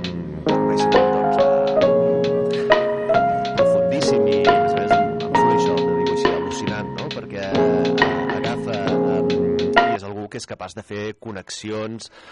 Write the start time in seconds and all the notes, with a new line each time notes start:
Already playing: A#1 D#3 G#3 C4 F#4 C5
0.04 closed hi-hat
0.46 G#1 D#3 G#3 A#5, kick, closed hi-hat
0.50 C4 G#4
0.79 G#5, closed hi-hat
0.92 C5 F#5, cross-stick, closed hi-hat
1.24 F5
1.39 C#5, kick, closed hi-hat
1.67 closed hi-hat
1.76 D#5
1.81 A#1 C#3 A#3 C#5, kick, closed hi-hat
1.85 C3 G#4
2.24 closed hi-hat
2.53 closed hi-hat
2.70 D#5, cross-stick, closed hi-hat
3.09 E5
3.14 C2 F5, kick, closed hi-hat
3.45 closed hi-hat
3.58 A#1 C#5, kick, closed hi-hat
4.02 C#3 A#3, kick, closed hi-hat
4.06 C3 G#4
4.32 closed hi-hat
4.45 G#1 F5, cross-stick, closed hi-hat
4.77 kick
4.90 A1 F5, cross-stick, closed hi-hat
5.20 closed hi-hat
5.32 A#1 C#3 A#3 C4 A#5, kick, closed hi-hat
5.38 G#4
5.66 closed hi-hat
5.77 closed hi-hat
6.07 closed hi-hat
6.25 cross-stick, closed hi-hat
6.51 closed hi-hat
6.67 C2, kick, closed hi-hat
6.98 closed hi-hat
7.11 closed hi-hat
7.43 closed hi-hat
7.52 A#1 C#3 A#3 C4, kick, closed hi-hat
7.58 G#4
7.85 closed hi-hat
7.98 G#1, cross-stick, closed hi-hat
8.30 cross-stick
8.44 A1, kick, closed hi-hat
8.73 closed hi-hat
8.86 A#1 C#3 A#3 C4, kick, closed hi-hat
8.91 G#4
9.30 closed hi-hat
9.59 closed hi-hat
9.76 F5, cross-stick, closed hi-hat